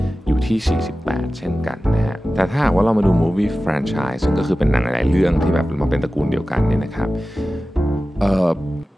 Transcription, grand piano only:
0.26 0.43 B1 medium
0.26 0.43 B2 medium
0.26 0.43 D#3 soft
0.26 0.43 A3 soft
0.26 0.43 B3 soft
0.26 0.43 F#4 soft
0.67 0.83 E2 medium
0.67 0.83 E3 medium
0.67 0.83 G#3 medium
0.67 0.83 B3 medium
0.67 0.83 F#4 medium
1.05 1.22 B1 medium
1.05 1.22 B2 medium
1.05 1.22 E3 soft
1.05 1.22 G#3 soft
1.05 1.22 B3 soft
1.05 1.22 F#4 soft
1.45 1.62 E2 soft
1.45 1.62 E3 soft
1.45 1.61 G#3 soft
1.45 1.62 B3 soft
1.45 1.62 F#4 soft
1.85 2.02 A1 medium
1.85 2.01 A2 medium
1.85 2.01 E3 medium
1.85 2.01 A3 medium
1.85 2.02 C#4 medium
1.85 2.02 A4 medium
2.24 2.41 E1 soft
2.24 2.41 E2 medium
2.24 2.41 E3 soft
2.24 2.41 A3 soft
2.24 2.41 C#4 soft
2.24 2.41 A4 soft
2.63 2.80 A1 soft
2.63 2.80 A2 soft
2.63 2.80 E3 soft
2.63 2.80 A3 soft
2.63 2.80 C#4 soft
2.63 2.80 A4 soft
3.03 3.20 A1 medium
3.03 3.20 A2 medium
3.03 3.20 E3 medium
3.03 3.20 A3 medium
3.03 3.20 D4 medium
3.03 3.20 A4 medium
3.44 3.60 E1 medium
3.44 3.60 E2 medium
3.44 3.60 E3 soft
3.44 3.60 A3 soft
3.44 3.60 D4 soft
3.44 3.60 A4 soft
3.82 3.99 A1 soft
3.82 3.99 A2 medium
3.82 3.99 E3 soft
3.82 3.99 A3 soft
3.82 4.00 D4 soft
3.82 4.00 A4 soft
4.22 4.39 D2 medium
4.22 4.39 D3 medium
4.22 4.39 F#3 medium
4.22 4.39 B3 medium
4.22 4.39 D4 medium
4.22 4.39 A4 medium
4.62 4.78 A1 medium
4.62 4.78 A2 medium
4.62 4.78 F#3 soft
4.62 4.78 B3 soft
4.62 4.79 D4 soft
4.62 4.79 A4 soft
5.01 5.18 D2 soft
5.01 5.18 D3 medium
5.01 5.18 F#3 soft
5.01 5.18 B3 soft
5.01 5.18 D4 soft
5.01 5.18 A4 soft
5.27 5.31 C#2 medium
5.31 5.36 D2 medium
5.36 5.41 D#2 medium
5.40 5.57 E2 medium
5.40 5.57 E3 medium
5.40 5.57 B3 medium
5.40 5.57 D4 medium
5.40 5.57 G#4 medium
5.79 5.96 B1 medium
5.79 5.96 B2 medium
5.79 5.96 E3 soft
5.79 5.96 B3 soft
5.79 5.96 D4 soft
5.79 5.96 G#4 medium
6.19 6.36 E2 soft
6.19 6.36 E3 soft
6.19 6.35 B3 soft
6.19 6.35 D4 soft
6.19 6.36 G#4 soft
6.56 6.74 A1 medium
6.56 6.74 A2 medium
6.56 6.74 F#3 medium
6.56 6.74 A3 medium
6.56 6.74 D4 medium
6.56 6.74 A4 medium
6.96 7.14 A1 medium
6.96 7.14 A2 medium
6.96 7.14 E3 soft
6.96 7.14 A3 soft
6.96 7.14 C#4 soft
6.96 7.14 A4 medium
7.35 7.54 E1 soft
7.35 7.54 E2 medium
7.35 7.53 E3 soft
7.35 7.53 A3 soft
7.35 7.54 C#4 soft
7.35 7.54 A4 soft
7.76 7.93 D2 medium
7.76 7.93 D3 medium
7.76 7.93 F3 medium
7.76 7.93 A3 medium
7.76 7.93 F4 medium
8.16 8.33 A1 soft
8.16 8.33 A2 soft
8.55 8.73 D2 soft
8.55 8.73 D3 soft

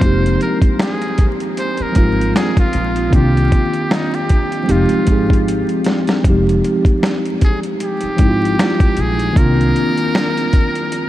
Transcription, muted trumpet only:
0.00 0.41 C5 medium
0.43 0.59 A#4 medium
0.81 1.29 G#4 medium
1.59 1.84 C5 medium
1.82 2.35 A#4 medium
2.36 2.56 G#4 medium
2.60 3.10 F4 medium
3.15 3.95 G4 medium
3.93 4.16 D#4 medium
4.15 4.73 G4 medium
4.71 5.48 F4 medium
7.44 7.60 G#4 medium
7.84 9.02 G4 medium
9.01 9.39 G#4 medium
9.38 11.08 A#4 loud

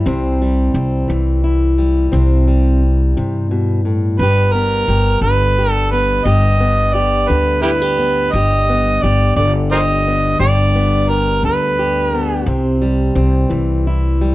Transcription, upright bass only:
0.06 0.71 C2 loud
0.74 1.06 C2 medium
1.10 2.09 C2 medium
2.13 3.12 C2 medium
3.17 4.16 G2 medium
4.19 4.85 G1 loud
4.88 5.20 G1 medium
5.21 6.22 G1 medium
6.25 7.26 G1 medium
7.30 8.29 D2 medium
8.33 8.98 G1 loud
9.03 9.35 G1 medium
9.36 10.36 G1 medium
10.40 11.40 G1 medium
11.43 12.43 D2 medium
12.46 13.11 C2 medium
13.15 13.47 C2 medium
13.51 14.34 C2 medium

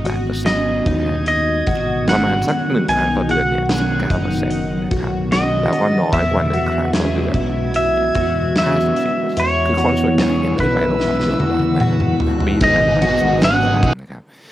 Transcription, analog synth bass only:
0.00 0.82 G#1 medium
0.86 1.63 D#2 medium
1.67 2.44 G#1 loud
2.88 4.06 B1 loud
4.10 4.87 F#1 medium
4.91 5.68 B1 medium
6.13 7.31 E2 loud
7.34 8.12 B1 medium
8.16 8.93 E2 medium
9.37 10.55 E2 loud
10.59 11.36 B1 loud
11.40 12.17 E2 medium
12.61 13.19 G#1 medium
13.22 13.85 G#1 loud
13.83 13.94 B1 loud

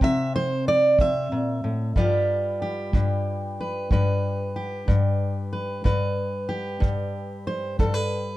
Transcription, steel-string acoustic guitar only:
0.02 0.98 C3 medium
0.02 0.35 E5 loud
0.36 0.67 C5 medium
0.68 1.00 D5 medium
0.99 1.32 C3 medium
0.99 3.60 E5 medium
1.32 1.63 A#2 medium
1.64 1.96 A2 medium
1.96 2.94 G2 medium
1.96 8.37 G3 soft
1.96 5.83 F4 soft
1.96 2.61 G4 soft
2.62 4.55 G4 soft
2.94 3.91 G2 medium
3.60 3.92 B4 soft
3.91 4.87 G2 medium
3.91 5.51 B4 soft
4.56 5.82 G4 soft
4.88 5.83 G2 medium
5.53 5.82 B4 soft
5.84 6.79 G2 medium
5.84 7.47 B4 medium
6.49 8.37 G4 medium
6.80 7.78 G2 medium
7.47 7.79 C5 medium
7.79 8.37 G2 medium
7.79 7.94 A4 medium
7.94 8.37 B4 soft

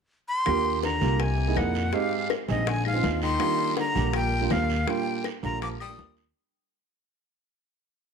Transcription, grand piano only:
0.46 0.85 A#3 medium
0.46 0.85 D4 medium
0.46 0.85 F4 medium
0.46 0.85 G4 medium
1.01 1.20 A#3 medium
1.01 1.20 D4 medium
1.01 1.20 F4 medium
1.01 1.20 G4 medium
1.47 1.79 A#3 medium
1.47 1.80 D#4 medium
1.47 1.80 E4 medium
1.47 1.80 G#4 medium
1.93 2.32 G#3 medium
1.93 2.32 C4 medium
1.93 2.32 D#4 medium
1.93 2.32 G4 medium
2.48 2.67 G#3 medium
2.48 2.67 C4 medium
2.48 2.67 D#4 medium
2.48 2.67 G#4 medium
2.94 3.26 G#3 medium
2.94 3.27 C4 medium
2.94 3.27 D4 medium
2.94 3.27 F4 medium
3.39 3.79 G3 medium
3.39 3.79 A#3 medium
3.39 3.79 D4 medium
3.39 3.79 F4 medium
3.95 4.27 G3 medium
3.95 4.28 A#3 medium
3.95 4.28 D4 medium
3.95 4.28 G4 medium
4.41 4.73 G3 medium
4.41 4.74 A#3 medium
4.41 4.74 D4 medium
4.41 4.74 F4 medium
4.87 5.26 G3 medium
4.87 5.26 A#3 medium
4.87 5.26 D4 medium
4.87 5.26 F4 medium
5.43 5.75 G3 medium
5.43 5.75 A#3 medium
5.43 5.75 D4 medium
5.43 5.75 F4 medium
5.89 6.21 G3 medium
5.89 6.21 A#3 medium
5.89 6.22 D4 medium
5.89 6.22 F4 medium

